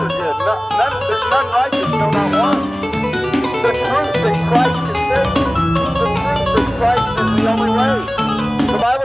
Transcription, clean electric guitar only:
0.10 0.20 C#5 medium
0.20 0.40 A4 medium
0.40 0.51 C#5 medium
0.51 0.70 A4 medium
0.71 0.81 G#4 medium
0.81 0.91 A4 medium
0.91 1.01 B4 medium
1.01 1.11 C#5 medium
1.12 1.22 A4 medium
1.22 1.31 B4 medium
1.32 1.42 C#5 medium
1.42 1.52 A4 medium
1.52 1.72 B4 medium
1.73 1.83 C#5 medium
1.83 1.93 D5 medium
1.93 2.13 A4 medium
2.13 2.33 B4 medium
2.33 2.43 E5 medium
2.43 2.53 D5 medium
2.53 2.63 C#5 medium
2.63 2.83 D5 medium
2.83 2.92 A4 medium
2.93 3.03 A4 medium
3.04 3.14 B4 medium
3.13 3.23 F#4 medium
3.24 3.44 G4 medium
3.44 3.54 B4 medium
3.54 3.64 A4 medium
3.64 3.73 B4 medium
3.74 3.84 B4 medium
3.85 4.05 G4 medium
4.04 4.15 D5 medium
4.14 4.24 B4 medium
4.25 4.34 G#4 medium
4.34 4.55 B4 medium
4.55 4.65 G#4 medium
4.65 4.75 B4 medium
4.75 4.85 D5 medium
4.85 4.95 C#5 medium
4.95 5.15 G#4 medium
5.16 5.25 B4 medium
5.25 5.35 D5 medium
5.36 5.46 C#5 medium
5.46 5.55 B4 medium
5.56 5.75 E5 medium
5.76 5.86 C#5 medium
5.86 5.95 D5 medium
5.96 6.06 C#5 medium
6.06 6.16 G#4 medium
6.16 6.36 A4 medium
6.36 6.46 D5 medium
6.46 6.56 C#5 medium
6.57 6.67 B4 medium
6.67 6.87 C#5 medium
6.87 6.96 A4 medium
6.97 7.07 A4 medium
7.07 7.17 B4 medium
7.17 7.28 F#4 medium
7.28 7.48 G#4 medium
7.48 7.57 A4 medium
7.58 7.67 G#4 medium
7.68 7.77 A4 medium
7.78 7.87 A4 medium
7.88 8.07 F#4 medium
8.08 8.18 C#5 medium
8.18 8.28 A4 medium
8.29 8.39 G#4 medium
8.39 8.59 B4 medium
8.59 8.68 G#4 medium
8.69 8.79 B4 medium
8.79 8.82 D5 medium

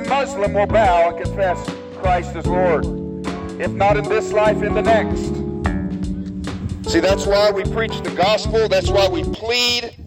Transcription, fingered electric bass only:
0.00 0.26 A1 loud
0.46 0.68 E2 medium
0.70 0.84 A2 loud
1.11 muted fingered electric bass stroke soft
1.25 1.61 A1 medium
2.05 2.41 C#2 medium
2.45 3.46 D2 loud
3.66 3.87 A2 medium
3.90 4.04 D3 medium
4.31 muted fingered electric bass stroke soft
4.46 4.81 D2 medium
4.86 5.21 F2 medium
5.26 5.65 D2 medium
5.65 6.36 E2 loud
6.86 muted fingered electric bass stroke soft
7.11 7.24 G2 medium
7.51 muted fingered electric bass stroke soft
7.65 8.01 D2 loud
8.46 8.81 D2 medium
8.85 9.34 E1 medium

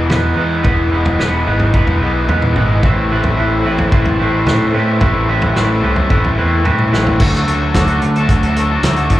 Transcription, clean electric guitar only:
0.00 0.10 B3 medium
0.00 0.11 B4 medium
0.10 0.35 G#3 medium
0.10 0.36 B3 loud
0.10 0.35 D#4 loud
0.10 0.37 B4 loud
0.36 0.61 G#3 medium
0.36 0.63 B3 medium
0.36 0.63 D#4 medium
0.36 0.63 B4 medium
0.63 0.90 G#3 medium
0.63 0.91 B3 medium
0.63 0.90 D#4 loud
0.63 0.92 B4 loud
0.91 1.18 G#3 medium
0.91 1.19 B3 medium
0.91 1.18 D#4 medium
0.91 1.20 B4 medium
1.19 1.45 G#3 loud
1.19 1.47 B3 loud
1.19 1.46 D#4 loud
1.19 1.47 B4 loud
1.47 1.73 G#3 medium
1.47 1.73 B3 medium
1.47 1.73 D#4 medium
1.47 1.74 B4 medium
1.74 2.01 G#3 medium
1.74 2.02 B3 loud
1.74 2.01 D#4 loud
1.74 2.02 B4 loud
2.02 2.27 G#3 medium
2.02 2.28 B3 medium
2.02 2.28 D#4 loud
2.02 2.29 B4 medium
2.29 2.55 G#3 loud
2.29 2.55 B3 medium
2.29 2.55 D#4 medium
2.29 2.56 B4 loud
2.56 2.82 G#3 medium
2.56 2.82 B3 medium
2.56 2.82 D#4 loud
2.56 2.83 B4 medium
2.82 3.11 A3 medium
2.82 3.11 C4 loud
2.82 3.11 E4 medium
2.82 3.11 B4 loud
3.11 3.37 A3 medium
3.11 3.37 C4 medium
3.11 3.38 E4 medium
3.11 3.38 B4 medium
3.37 3.64 A3 loud
3.37 3.65 C4 loud
3.37 3.65 E4 loud
3.37 3.66 B4 loud
3.65 3.91 A3 medium
3.65 3.91 C4 medium
3.65 3.92 E4 medium
3.65 3.92 B4 medium
3.92 4.19 A3 loud
3.92 4.18 C4 loud
3.92 4.18 E4 loud
3.92 4.19 B4 medium
4.19 4.46 A3 medium
4.19 4.45 C4 medium
4.19 4.46 E4 medium
4.19 4.46 B4 medium
4.46 4.73 A3 loud
4.46 4.73 C4 loud
4.46 4.73 E4 loud
4.46 4.73 B4 loud
4.74 4.99 A3 medium
4.74 5.00 C4 medium
4.74 5.00 E4 medium
4.74 5.01 B4 medium
5.01 5.28 A3 medium
5.01 5.28 C4 medium
5.01 5.29 E4 medium
5.01 5.28 B4 loud
5.29 5.55 A3 medium
5.29 5.55 C4 medium
5.29 5.55 E4 medium
5.29 5.56 B4 loud
5.56 5.82 A3 loud
5.56 5.82 C4 loud
5.56 5.82 E4 loud
5.56 5.82 B4 loud
5.83 6.08 A3 medium
5.83 6.09 C4 medium
5.83 6.09 E4 medium
5.83 6.09 B4 medium
6.09 6.36 A3 loud
6.09 6.36 C4 loud
6.09 6.37 E4 loud
6.09 6.38 B4 loud
6.38 6.63 A3 medium
6.38 6.64 C4 medium
6.38 6.64 E4 medium
6.38 6.65 B4 medium
6.64 6.91 A3 loud
6.64 6.91 C4 loud
6.64 6.92 E4 loud
6.64 6.92 B4 loud
6.92 7.18 A3 medium
6.92 7.19 C4 medium
6.92 7.19 E4 medium
6.92 7.19 B4 medium
7.20 7.75 F#3 medium
7.77 8.56 F#3 medium
8.01 8.84 A3 medium
8.57 9.20 F#3 medium
8.84 9.20 A3 medium

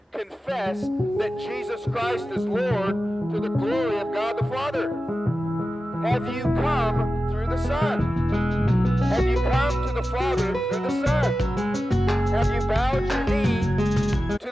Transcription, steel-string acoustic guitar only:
0.48 0.64 F#3 medium
0.66 0.81 G#3 medium
0.82 0.98 C#4 medium
0.99 1.15 F#4 medium
1.16 1.83 G#4 medium
2.02 2.18 F#4 medium
2.19 2.35 C#4 medium
2.36 2.52 G#3 medium
2.54 2.86 F#3 medium
2.87 3.20 G#3 medium
3.21 3.37 E3 medium
3.38 3.54 G#3 medium
3.55 3.71 C#4 medium
3.72 3.88 E4 medium
3.89 4.56 G#4 medium
4.75 4.90 E4 medium
4.91 5.07 C#4 medium
5.08 5.24 G#3 medium
5.26 5.58 E3 medium
5.59 5.92 G#3 medium
5.94 6.09 E3 medium
6.11 6.27 G#3 medium
6.28 6.44 B3 medium
6.45 6.61 E4 medium
6.61 7.29 G#4 medium
7.47 7.63 E4 medium
7.64 7.80 B3 medium
7.81 7.97 G#3 medium
7.99 8.31 E3 medium
8.32 8.65 G#3 medium
8.67 8.83 F#3 medium
8.85 9.00 B3 medium
9.01 9.17 C#4 medium
9.18 9.34 F#4 medium
9.36 10.02 B4 medium
10.20 10.36 F#4 medium
10.37 10.53 F#3 medium
10.55 10.70 B4 medium
10.71 10.87 F#3 medium
10.89 11.04 C#4 medium
11.06 11.21 C#5 medium
11.23 11.38 B4 medium
11.40 11.55 F#3 medium
11.57 11.72 G#3 medium
11.74 11.89 C#4 medium
11.91 12.06 F#4 medium
12.07 12.74 G#4 medium
12.93 13.09 F#4 medium
13.10 13.26 C#4 medium
13.27 13.43 G#3 medium
13.44 13.77 F#3 medium
13.78 14.11 G#3 loud
14.12 14.28 E3 medium
14.29 14.38 G#3 medium

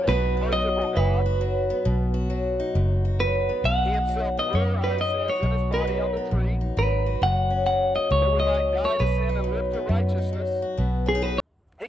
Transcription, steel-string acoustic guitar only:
0.07 0.97 B2 medium
0.07 0.52 F#3 medium
0.07 1.70 B3 medium
0.07 0.81 D#4 medium
0.07 0.37 F#4 medium
0.37 1.25 F#4 medium
0.52 1.40 F#3 medium
0.81 2.59 D#4 medium
1.26 2.13 F#4 medium
1.41 2.29 F#3 medium
1.70 3.49 B3 medium
1.85 2.75 B2 medium
2.14 3.03 F#4 medium
2.30 3.19 F#3 medium
2.60 3.63 D#4 medium
2.75 3.64 F#2 medium
3.05 5.27 F#4 medium
3.20 3.63 F#3 medium
3.49 3.63 B3 medium
3.64 4.54 B2 medium
3.94 4.83 D#4 medium
4.09 4.98 F#3 medium
4.37 5.41 B3 medium
4.53 5.43 F#2 medium
4.84 5.42 D#4 soft
4.98 5.87 F#3 medium
5.28 7.06 F#4 medium
5.43 6.32 B2 medium
5.72 6.60 D#4 medium
5.87 6.76 F#3 medium
6.17 7.20 B3 soft
6.31 7.20 F#2 medium
6.61 7.20 D#4 medium
6.77 7.66 F#3 medium
7.06 8.84 F#4 medium
7.22 9.00 F#2 medium
7.50 8.38 C#4 medium
7.66 8.54 F#3 medium
7.95 8.98 A#3 medium
8.10 8.55 C#3 medium
8.39 9.00 C#4 medium
8.54 9.43 F#3 medium
8.84 8.98 A#4 medium
9.00 9.89 B2 medium
9.29 10.17 D#4 medium
9.44 10.32 F#3 medium
9.73 10.77 B3 medium
9.89 10.78 F#2 medium
10.18 10.77 D#4 medium
10.33 10.76 F#3 medium
10.62 11.21 F#4 medium
10.77 11.40 B2 medium
10.77 11.40 B3 medium
11.06 11.15 C#4 medium
11.15 11.40 D#4 soft
11.22 11.40 F#3 medium
11.22 11.40 F#4 medium

